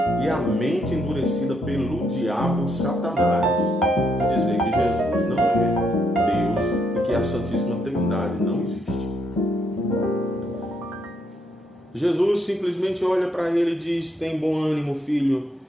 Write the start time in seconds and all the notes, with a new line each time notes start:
Already playing: G#4 D5 F5
0.06 A#1
0.31 F4 G#4 D5
0.44 G#3 A#3 C4 D4
0.82 F1
1.22 G#3 A#3 C4 D4
1.62 F1
2.00 G#3 A#3 C4 D4
2.40 F1 F2
2.79 G#3 A#3 C4 D4
3.17 F2 A4 C5 F5
3.43 C5 D#5 A5
3.58 F3 G3 A3 D#4
3.82 C5 D#5 G5
3.97 C2 C3
4.20 A4 C5 F5
4.36 F3 G3 A3 D#4
4.60 G5
4.73 D#2 F5
4.77 A#4 C#5
4.99 D#5
5.12 F3 G3 C#4 D#4 C#5
5.38 A#4 C#5 F5
5.54 A#1 A#2
5.76 A#4 G5
5.80 C#5
5.93 F3 G3 C#4 D#4
6.16 G#4 D5 F5
6.32 A#1
6.56 F4 G#4 D5
6.71 G#3 A#3 C4 D4
6.96 C5
7.09 F1 F4 G#4 D5
7.53 G#3 A#3 C4 D4
7.95 F2 A3
8.39 G3 A3 D#4 F4
8.88 C2
9.36 G3 A3 D#4 F4
9.77 A#2
9.84 G#3
9.90 C4 A#4
9.97 D4
10.03 G4
10.47 A#4
10.54 D5
10.62 G5
10.71 A#5
10.82 D6
10.92 G6
11.04 A#6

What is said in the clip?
e a mente endurecida pelo diabo Satanás de dizer que Jesus não é Deus e que a Santíssima Trindade não existe. Jesus simplesmente olha para ele e diz: Tem bom ânimo, filho,